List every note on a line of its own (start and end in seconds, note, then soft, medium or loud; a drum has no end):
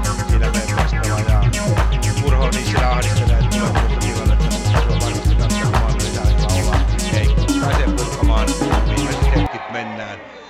0.00 7.19 F#3 medium
0.00 7.23 G#3 medium
0.00 7.19 B3 medium
0.00 9.46 F#4 medium
0.00 7.19 G#4 medium
0.00 9.46 B4 medium
0.00 0.89 C#5 medium
0.00 9.46 D#5 medium
0.00 closed hi-hat medium
0.04 0.12 G#2 medium
0.04 open hi-hat medium
0.04 shaker medium
0.18 0.22 G#2 medium
0.18 shaker soft
0.29 0.37 G#2 medium
0.29 kick loud
0.29 closed hi-hat medium
0.29 shaker soft
0.43 0.49 D#3 loud
0.43 snare soft
0.54 0.59 G#3 medium
0.54 closed hi-hat medium
0.54 open hi-hat loud
0.54 shaker medium
0.68 0.77 G#2 medium
0.68 shaker soft
0.79 0.86 D#3 loud
0.79 kick loud
0.79 snare loud
0.79 clap loud
0.79 closed hi-hat medium
0.79 shaker soft
0.93 1.02 D#3 medium
0.93 mid tom medium
1.04 1.15 G#2 medium
1.04 closed hi-hat medium
1.04 open hi-hat medium
1.04 shaker medium
1.17 1.21 G#2 medium
1.17 shaker soft
1.28 1.36 G#2 loud
1.28 kick loud
1.28 closed hi-hat medium
1.28 shaker soft
1.42 1.48 B2 loud
1.42 mid tom medium
1.53 1.69 G#3 loud
1.53 closed hi-hat medium
1.53 open hi-hat loud
1.53 shaker medium
1.67 1.73 F#2 loud
1.67 mid tom medium
1.67 shaker soft
1.78 1.83 G#2 medium
1.78 kick loud
1.78 snare loud
1.78 clap loud
1.78 closed hi-hat medium
1.78 shaker soft
1.92 1.95 C#3 loud
2.02 2.10 G#2 medium
2.02 closed hi-hat medium
2.02 open hi-hat medium
2.02 shaker medium
2.17 2.20 G#2 medium
2.17 shaker soft
2.27 2.35 G#2 medium
2.27 kick loud
2.27 closed hi-hat medium
2.27 shaker soft
2.41 2.47 D#3 loud
2.52 2.57 G#3 medium
2.52 open hi-hat medium
2.52 open hi-hat loud
2.52 shaker medium
2.65 2.75 G#2 medium
2.65 closed hi-hat soft
2.65 shaker soft
2.77 2.85 D#3 loud
2.77 kick loud
2.77 snare loud
2.77 clap loud
2.77 closed hi-hat medium
2.77 shaker soft
2.91 3.00 D#3 medium
3.02 3.13 G#2 medium
3.02 closed hi-hat medium
3.02 open hi-hat medium
3.02 shaker medium
3.16 3.19 G#2 medium
3.16 mid tom medium
3.16 shaker soft
3.27 3.34 G#2 medium
3.27 kick loud
3.27 closed hi-hat medium
3.27 shaker soft
3.41 3.47 B2 loud
3.41 mid tom medium
3.51 3.67 G#3 loud
3.51 closed hi-hat medium
3.51 open hi-hat loud
3.51 shaker medium
3.65 3.71 F#2 loud
3.65 clap soft
3.65 mid tom loud
3.65 shaker soft
3.76 3.81 G#2 medium
3.76 kick loud
3.76 snare loud
3.76 clap loud
3.76 closed hi-hat medium
3.76 shaker soft
3.90 3.94 C#3 loud
4.01 4.09 G#2 medium
4.01 closed hi-hat medium
4.01 open hi-hat medium
4.01 shaker medium
4.15 4.19 G#2 medium
4.15 shaker soft
4.26 4.34 G#2 medium
4.26 kick loud
4.26 closed hi-hat medium
4.26 shaker soft
4.40 4.46 D#3 loud
4.40 snare soft
4.51 4.55 G#3 medium
4.51 closed hi-hat medium
4.51 open hi-hat loud
4.51 shaker medium
4.65 4.74 G#2 medium
4.65 shaker soft
4.75 4.83 D#3 loud
4.75 kick loud
4.75 snare loud
4.75 clap loud
4.75 closed hi-hat medium
4.75 shaker soft
4.89 4.98 D#3 medium
4.89 mid tom medium
5.00 5.12 G#2 medium
5.00 closed hi-hat medium
5.00 open hi-hat medium
5.00 shaker medium
5.14 5.18 G#2 medium
5.14 shaker soft
5.25 5.33 G#2 loud
5.25 kick loud
5.25 closed hi-hat medium
5.25 shaker soft
5.39 5.45 B2 loud
5.39 mid tom medium
5.50 5.65 G#3 loud
5.50 closed hi-hat medium
5.50 open hi-hat loud
5.50 shaker medium
5.64 5.70 F#2 loud
5.64 mid tom medium
5.64 shaker soft
5.74 5.79 G#2 medium
5.74 kick loud
5.74 snare loud
5.74 clap loud
5.74 closed hi-hat medium
5.74 shaker soft
5.89 5.92 C#3 loud
5.99 6.07 G#2 medium
5.99 closed hi-hat medium
5.99 open hi-hat medium
5.99 shaker medium
6.13 6.17 G#2 medium
6.13 shaker soft
6.24 6.32 G#2 medium
6.24 kick loud
6.24 closed hi-hat medium
6.24 shaker soft
6.38 6.44 D#3 loud
6.49 6.61 F#2 loud
6.49 open hi-hat loud
6.49 open hi-hat medium
6.49 shaker medium
6.63 6.69 G#1 loud
6.63 closed hi-hat soft
6.63 shaker soft
6.74 6.81 F#2 loud
6.74 kick loud
6.74 snare loud
6.74 clap loud
6.74 closed hi-hat medium
6.74 shaker soft
6.88 6.94 G#2 medium
6.99 7.10 G#3 medium
6.99 closed hi-hat medium
6.99 open hi-hat medium
6.99 shaker medium
7.12 7.18 G#2 loud
7.12 mid tom medium
7.12 shaker soft
7.23 7.31 C#3 loud
7.23 9.46 E3 medium
7.23 9.46 C#4 medium
7.23 9.46 B4 medium
7.23 kick loud
7.23 closed hi-hat medium
7.23 shaker soft
7.37 7.43 E3 loud
7.37 mid tom medium
7.48 7.64 C#4 loud
7.48 closed hi-hat medium
7.48 open hi-hat loud
7.48 high conga medium
7.48 shaker medium
7.62 7.68 B2 loud
7.62 clap soft
7.62 mid tom medium
7.62 shaker soft
7.72 7.78 C#3 medium
7.72 kick loud
7.72 snare loud
7.72 clap loud
7.72 closed hi-hat medium
7.72 shaker soft
7.87 7.90 F#3 loud
7.87 high conga medium
7.98 8.05 C#3 medium
7.98 closed hi-hat medium
7.98 open hi-hat medium
7.98 shaker medium
8.12 8.15 C#3 medium
8.12 shaker soft
8.23 8.30 C#3 medium
8.23 kick loud
8.23 closed hi-hat medium
8.23 high conga medium
8.23 shaker soft
8.36 8.43 G#3 loud
8.36 snare soft
8.47 8.52 C#4 loud
8.47 closed hi-hat medium
8.47 open hi-hat loud
8.47 shaker medium
8.61 8.70 C#3 medium
8.61 8.75 B3 medium
8.61 8.75 D#4 medium
8.61 8.75 E4 medium
8.61 8.75 G#4 loud
8.61 high conga medium
8.61 shaker soft
8.72 8.80 G#3 loud
8.72 kick loud
8.72 snare loud
8.72 clap loud
8.72 closed hi-hat medium
8.72 shaker soft
8.86 8.95 G#3 medium
8.86 mid tom medium
8.97 9.08 C#3 medium
8.97 closed hi-hat medium
8.97 open hi-hat medium
8.97 high conga medium
8.97 shaker medium
9.11 9.14 C#3 medium
9.11 shaker soft
9.22 9.29 C#3 loud
9.22 kick loud
9.22 closed hi-hat medium
9.22 shaker soft
9.36 9.42 E3 loud
9.36 mid tom medium
9.36 high conga medium